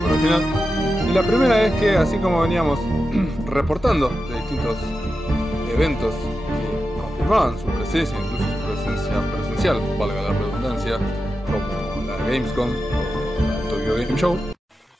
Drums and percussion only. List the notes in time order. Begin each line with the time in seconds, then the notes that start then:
0.06 taiko
0.54 taiko low-mid
1.25 taiko low-mid
1.73 taiko low-mid
1.96 taiko
2.44 taiko low-mid
3.15 taiko high
3.39 taiko high
3.62 taiko low
3.87 taiko
5.29 taiko
5.76 taiko
7.20 taiko
7.68 taiko
9.11 taiko
9.58 taiko
11.00 taiko
11.48 taiko
12.91 taiko
13.39 taiko